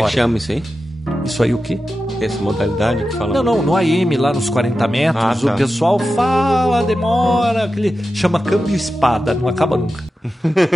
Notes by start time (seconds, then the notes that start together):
0.02 D#2, open hi-hat
0.64 closed hi-hat
1.06 D#3 G3 C#4 D#4 F4
1.25 A#1, open hi-hat
1.87 G4, closed hi-hat
2.08 snare
2.29 snare
2.49 D#2 A#4, open hi-hat
2.83 C5
2.93 A#4
3.00 G#4
3.06 A#4
3.10 F4, closed hi-hat
3.51 C#2 D#3 G3 C#4 F4, open hi-hat
3.72 A#2, open hi-hat
4.33 G#2, closed hi-hat
4.75 G#3 C4 D4
4.95 A#2, open hi-hat
5.57 closed hi-hat
5.98 G#3 C4 D4 G#4, open hi-hat
6.17 F2, open hi-hat
6.80 C5, closed hi-hat
7.23 F#3 A#3 C4
7.42 G#2, open hi-hat
8.03 closed hi-hat
8.45 F#3 A#3 C4 D#4, open hi-hat
8.65 D#2, open hi-hat
9.27 F#4, closed hi-hat
9.47 F#2
9.67 E2
9.87 D#2, open hi-hat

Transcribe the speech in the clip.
é que chama isso aí? Isso aí o quê? Essa modalidade que fala. Não, muito? não, no AM, lá nos 40 metros, Ah, tá. o pessoal fala, demora, aquele chama câmbio espada, não acaba nunca.